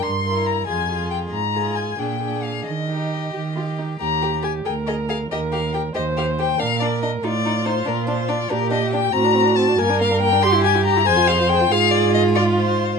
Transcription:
X:1
M:6/8
L:1/16
Q:3/8=93
K:Eb
V:1 name="Violin"
c'4 b2 a4 g2 | b4 a2 g4 f2 | e8- e2 z2 | b4 a2 g2 e2 f2 |
e2 f2 g2 e2 f2 g2 | f2 d2 e2 d4 c2 | B2 c2 d2 B2 e2 g2 | b4 =a2 _a2 f2 g2 |
c'2 a2 b2 a2 f2 g2 | f2 d2 e2 d2 c4 |]
V:2 name="Viola"
z2 =E4 F2 F4 | z2 F4 D2 D4 | z2 E4 G2 F2 E2 | G6 B6 |
B6 c6 | B6 F6- | F6 G6 | ^F6 B6 |
G6 c6 | A6 F6 |]
V:3 name="Violin"
z2 B4 A2 A4 | z2 A4 A2 A4 | z2 G6 G4 | G2 G2 G2 A2 A2 A2 |
G2 G2 G2 G2 G2 G2 | D2 D2 D2 E2 E2 E2 | D2 D2 D2 D2 D2 D2 | C D C D C D B, D B, D B, D |
G =E G E G E A F A F A F | F12 |]
V:4 name="Cello" clef=bass
G,,6 F,,6 | A,,6 B,,6 | E,6 E,6 | E,,6 D,,6 |
E,,6 E,,6 | B,,6 =A,,6 | B,,6 B,,6 | =A,,6 G,,6- |
G,,6 F,,6 | A,,12 |]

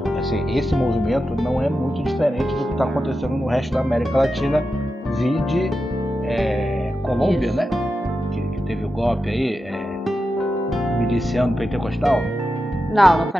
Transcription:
X:1
M:4/4
L:1/16
Q:"Swing 16ths" 1/4=90
K:Gm
V:1 name="Nylon-string guitar"
G4 F4 A4 G2 _A2- | _A6 c2 _d e d4 z2 | z2 A4 G6 z2 F2- | F12 G4 |
[K:Bblyd] F8 B6 A2 |]
V:2 name="Tine electric piano"
[G,EFB]8- [G,EFB]2 [G,B,EF]4 [G,EFc]2 | [_A,_DEF]8- [A,DEF]2 [A,EF_d]4 [B,=DF=d]2 | [B,DFc]8- [B,DFc]2 [B,DFc]4 [B,DFd]2 | [G,CFA]8- [G,CFA]2 [G,CFA]4 [G,CF=B]2 |
[K:Bblyd] [D,B,CA]8- [D,B,CA]2 [D,B,Ca]4 [D,B,CB]2 |]
V:3 name="Fretless electric bass" clef=bass
F,,,3 F,,,3 F,,,3 F,,3 E,, z F,,, z | E,,3 E,,3 E,,3 B,,,3 _D,, z C,, z | C,,3 C,,3 C,,3 G,,,3 B,,, z C,, z | G,,,3 G,,,3 G,,,2 z8 |
[K:Bblyd] B,,,3 B,,,3 B,,,3 B,,3 F,,, z B,,, z |]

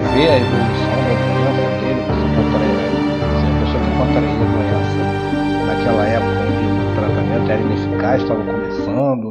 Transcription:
X:1
M:4/4
L:1/16
Q:1/4=53
K:Gm
V:1 name="Violin section"
a2 g4 e2 d6 ^f2 | g12 z4 |]
V:2 name="Violin section"
[Gc]8 [GB]4 [^FA]4 | [GB]16 |]
V:3 name="Grand piano"
C,, G,, G, E c G c E D,, D, G, D D,, A,, ^F, D | G,, D, G, D B G B D G,, D, G, D B G B D |]
V:4 name="Viola section"
[G,E]8 [G,D]4 [A,D]4 | [G,D]4 B,4 F,4 G,4 |]
V:5 name="Cello section" clef=bass
C,8 D,4 D,4 | G,,16 |]
V:6 name="Double bass section" clef=bass
C,,8 D,,4 D,,4 | G,,,16 |]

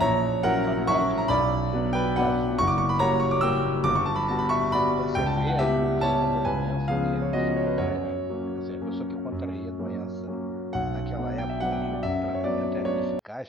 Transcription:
X:1
M:3/4
L:1/16
Q:1/4=139
K:Bm
V:1 name="Grand piano"
[c^a]4 [^Af]4 [ec']3 a | [db]6 [Bg]2 [Bf]4 | c' d' c' b [c^a]2 c' d' [ge']4 | d' c' a b a b [ec']2 [db]4 |
g a g f [Ge]4 [ca]4 | [B^g]4 [^G^e]3 c [F^d]2 c B | [Fc]12- | [Fc]8 z4 |
f6 g e f g f d | e3 c d4 c4 |]
V:2 name="Grand piano"
^A,,,4 [F,CE]4 [F,CE]4 | B,,,4 [F,B,D]4 [F,B,D]4 | F,,,4 [G,^A,F]4 [G,A,F]4 | G,,,4 [G,B,F]4 [G,B,F]4 |
C,,4 [G,B,E]4 [G,B,E]4 | C,,4 [^E,B,C]4 [E,B,C]4 | F,,4 [F,^A,C]4 [F,A,C]4 | F,,4 [F,^A,C]4 [F,A,C]4 |
B,,,4 [F,B,D]4 [F,B,D]4 | F,,4 [F,B,D]4 [F,B,D]4 |]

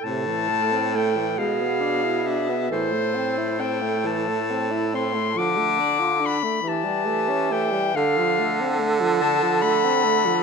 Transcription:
X:1
M:6/8
L:1/16
Q:3/8=46
K:Am
V:1 name="Clarinet"
a4 g2 f4 e2 | c4 g2 a4 c'2 | d'4 b2 a4 g2 | f4 z2 a2 b4 |]
V:2 name="Clarinet"
A6 ^G6 | A12- | A4 z2 G6 | A12 |]
V:3 name="Tenor saxophone"
C, E, A, C A, E, ^G, B, D E D B, | E, A, C E C A, E, A, C E C A, | F, A, D F D A, E, G, A, ^C A, G, | D, F, A, C A, F, D, F, A, C A, F, |]
V:4 name="Baritone saxophone" clef=bass
A,,6 B,,6 | A,,12 | D,4 z2 E,6 | D,12 |]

